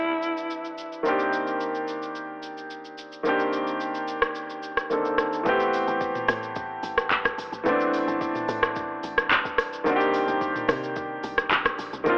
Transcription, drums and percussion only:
0.23 shaker
0.37 shaker
0.50 shaker
0.65 shaker
0.78 shaker
0.92 shaker
1.05 shaker
1.19 shaker
1.33 shaker
1.47 shaker
1.61 shaker
1.75 shaker
1.88 shaker
2.03 shaker
2.15 shaker
2.43 shaker
2.57 shaker
2.70 shaker
2.85 shaker
2.98 shaker
3.12 shaker
3.25 shaker
3.40 shaker
3.53 shaker
3.67 shaker
3.80 shaker
3.95 shaker
4.08 shaker
4.22 cross-stick, shaker
4.35 shaker
4.50 shaker
4.63 shaker
4.77 cross-stick, shaker
4.91 shaker
5.05 shaker
5.18 cross-stick, shaker
5.33 shaker
5.46 kick, shaker
5.60 shaker
5.73 open hi-hat, shaker
5.88 shaker
6.01 kick, shaker
6.15 mid tom, shaker
6.28 cross-stick, open hi-hat, shaker
6.43 shaker
6.56 kick, shaker
6.83 open hi-hat, shaker
6.98 cross-stick, shaker
7.11 kick, clap, shaker
7.25 kick, cross-stick, shaker
7.39 open hi-hat, shaker
7.53 shaker
7.66 kick, shaker
7.80 shaker
7.94 open hi-hat, shaker
8.08 shaker
8.21 kick, shaker
8.35 mid tom, shaker
8.49 open hi-hat, shaker
8.63 cross-stick, shaker
8.76 kick, shaker
9.03 open hi-hat, shaker
9.18 cross-stick, shaker
9.31 kick, clap, shaker
9.45 kick, shaker
9.58 cross-stick, open hi-hat, shaker
9.73 shaker
9.86 kick, shaker
10.00 shaker
10.14 open hi-hat, shaker
10.28 shaker
10.41 kick, shaker
10.56 mid tom, shaker
10.69 cross-stick, open hi-hat, shaker
10.84 shaker
10.96 kick, shaker
11.24 open hi-hat, shaker
11.38 cross-stick, shaker
11.51 kick, clap, shaker
11.65 kick, cross-stick, shaker
11.79 open hi-hat, shaker
11.93 shaker
12.06 kick, shaker

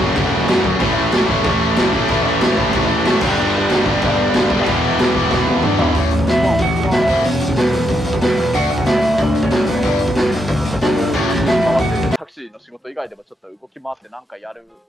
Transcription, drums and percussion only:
0.16 kick, crash
0.48 snare, crash
0.64 kick
0.80 kick, crash
1.12 snare, crash
1.29 kick
1.44 kick, crash
1.76 snare, crash
1.93 kick
2.08 kick, crash
2.41 snare, crash
2.57 kick
2.73 kick, crash
3.05 snare, crash
3.21 kick, crash
3.38 crash
3.70 snare, crash
3.86 kick
4.02 kick, crash
4.34 snare, crash
4.50 kick
4.66 kick, crash
4.99 snare, crash
5.15 kick
5.31 kick, snare
5.47 high tom
5.62 mid tom
5.79 floor tom
5.95 kick, open hi-hat
6.11 open hi-hat
6.19 kick
6.27 snare, open hi-hat
6.43 open hi-hat
6.59 kick, open hi-hat
6.76 open hi-hat
6.83 kick
6.91 snare, open hi-hat
7.07 kick, open hi-hat
7.24 open hi-hat
7.40 open hi-hat
7.48 kick
7.56 snare, open hi-hat
7.73 open hi-hat
7.89 kick, open hi-hat
8.04 open hi-hat
8.13 kick
8.21 snare, open hi-hat
8.37 open hi-hat
8.54 kick, open hi-hat
8.70 open hi-hat
8.78 kick
8.86 snare, open hi-hat
9.02 open hi-hat
9.18 kick, open hi-hat
9.35 open hi-hat
9.43 kick
9.51 snare, open hi-hat
9.66 open hi-hat
9.83 kick, open hi-hat
9.99 open hi-hat
10.08 kick
10.15 snare, open hi-hat
10.32 open hi-hat
10.48 kick, open hi-hat
10.65 open hi-hat
10.73 kick
10.81 snare, open hi-hat
10.98 open hi-hat
11.14 kick, crash
11.30 open hi-hat
11.38 kick
11.46 snare, open hi-hat
11.63 open hi-hat
11.79 kick, open hi-hat
11.95 open hi-hat
12.03 kick
12.11 snare, open hi-hat

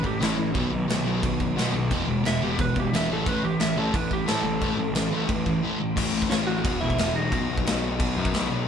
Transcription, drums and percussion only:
0.04 kick
0.22 snare, crash
0.55 kick, crash
0.89 snare, crash
1.23 kick, crash
1.40 kick
1.58 snare, crash
1.91 kick, crash
2.25 snare, crash
2.59 kick, crash
2.76 kick
2.94 snare, crash
3.26 kick, crash
3.60 snare, crash
3.94 kick, crash
4.11 kick
4.28 snare, crash
4.61 kick, crash
4.95 snare, crash
5.29 kick, crash
5.46 kick
5.97 kick, crash
6.22 kick
6.31 snare, crash
6.65 kick, crash
6.90 kick
6.98 snare, crash
7.32 kick, crash
7.58 kick
7.66 snare, crash
8.00 kick, crash
8.25 kick
8.34 snare, crash

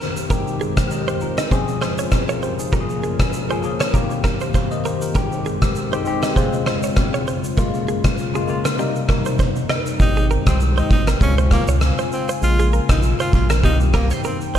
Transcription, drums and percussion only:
0.00 cross-stick, shaker
0.17 shaker
0.30 kick, shaker
0.47 shaker
0.61 shaker
0.77 kick, cross-stick, shaker
0.91 shaker
1.08 shaker
1.21 shaker
1.38 cross-stick, shaker
1.51 kick, shaker
1.68 shaker
1.81 cross-stick, shaker
1.98 shaker
2.12 kick, cross-stick, shaker
2.29 shaker
2.43 shaker
2.59 shaker
2.73 kick, shaker
2.90 shaker
3.03 shaker
3.20 kick, cross-stick, shaker
3.33 shaker
3.50 shaker
3.63 shaker
3.80 cross-stick, shaker
3.94 kick, shaker
4.11 shaker
4.24 kick, cross-stick, shaker
4.40 shaker
4.54 kick, shaker
4.71 shaker
4.85 shaker
5.02 shaker
5.15 kick, shaker
5.32 shaker
5.46 shaker
5.62 kick, cross-stick, shaker
5.75 shaker
5.92 shaker
6.05 shaker
6.23 cross-stick, shaker
6.36 kick, shaker
6.53 shaker
6.66 cross-stick, shaker
6.83 shaker
6.96 kick, cross-stick, shaker
7.14 shaker
7.27 shaker
7.44 shaker
7.58 kick, shaker
7.74 shaker
7.88 shaker
8.04 kick, cross-stick, shaker
8.18 shaker
8.35 shaker
8.48 shaker
8.65 cross-stick, shaker
8.79 shaker
8.95 shaker
9.09 kick, cross-stick, shaker
9.25 shaker
9.39 kick, shaker
9.56 shaker
9.69 cross-stick, shaker
9.86 shaker
10.00 kick, shaker
10.17 shaker
10.30 shaker
10.47 kick, cross-stick, shaker
10.60 shaker
10.77 shaker
10.90 kick, shaker
11.07 cross-stick, shaker
11.21 kick, shaker
11.38 shaker
11.51 kick, cross-stick, shaker
11.68 shaker
11.81 cross-stick, shaker
11.98 shaker
12.12 shaker
12.29 shaker
12.42 shaker
12.59 shaker
12.73 shaker
12.89 kick, cross-stick, shaker
13.03 shaker
13.20 shaker
13.33 kick, shaker
13.50 cross-stick, shaker
13.64 kick, shaker
13.80 shaker
13.94 kick, cross-stick, shaker
14.10 shaker
14.24 shaker
14.41 shaker
14.55 shaker

